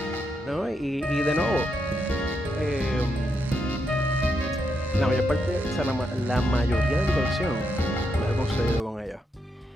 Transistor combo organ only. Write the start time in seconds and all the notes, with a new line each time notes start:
Already playing: D#4 F4 A#4
1.37 C#4 F4 G#4
2.09 C#4 F4 G#4
2.80 C4 D#4 G#4
3.51 C4 D#4 F4
4.21 C4 D#4 G4
4.93 C4 D#4 F4
5.64 C4 F4 G#4
6.35 C4 F4 G#4
7.07 C#4 F4 G#4
7.79 C#4 F4 G#4
8.50 C4 D#4 G#4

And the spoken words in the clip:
¿no? Y, de nuevo, em, la mayor parte, o sea, la, mayoría de mi colección los he conseguido con ellos.